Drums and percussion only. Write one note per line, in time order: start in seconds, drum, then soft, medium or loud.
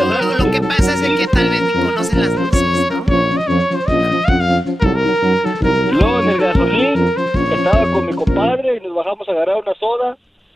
0.09 snare soft
0.20 snare soft
0.29 snare soft
0.38 kick medium
0.38 snare soft
0.61 snare soft
0.70 snare soft
0.79 kick loud
0.88 snare soft
0.98 snare soft
1.07 snare soft
1.15 snare soft
1.24 snare soft
1.33 kick medium
1.54 snare soft
1.64 snare soft
1.73 snare soft
1.83 snare soft
1.95 snare soft
2.04 snare soft
2.12 kick medium
2.12 snare soft
2.23 snare soft
2.35 snare soft
2.44 snare soft
2.53 kick medium
2.72 snare soft
2.81 snare soft
2.90 snare soft
3.08 kick medium
3.30 snare soft
3.39 snare soft
3.49 snare soft
3.59 snare soft
3.70 snare soft
3.80 snare soft
3.88 kick medium
3.88 snare soft
4.00 snare soft
4.11 snare soft
4.20 snare soft
4.28 kick medium
4.39 snare soft
4.49 snare soft
4.57 snare soft
4.65 snare soft
4.82 kick medium
5.05 snare soft
5.14 snare soft
5.23 snare soft
5.35 snare soft
5.45 snare soft
5.54 snare soft
5.62 kick medium
5.62 snare soft
5.74 snare soft
5.85 snare soft
5.92 snare soft
6.01 kick medium
6.21 snare soft
6.29 snare soft
6.38 snare soft
6.55 kick medium
6.78 snare soft
6.95 snare soft
7.05 snare soft
7.17 snare soft
7.26 snare soft
7.34 kick medium
7.34 snare soft
7.45 snare soft
7.56 snare soft
7.65 snare soft
7.73 kick medium
7.84 snare soft
7.93 snare soft
8.11 snare soft
8.18 snare soft
8.27 kick medium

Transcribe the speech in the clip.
Lo, que pasa es que tal vez ni conocen las luces, ¿no? Luego en el gasolín estaba con mi compadre y nos bajamos a agarrar una soda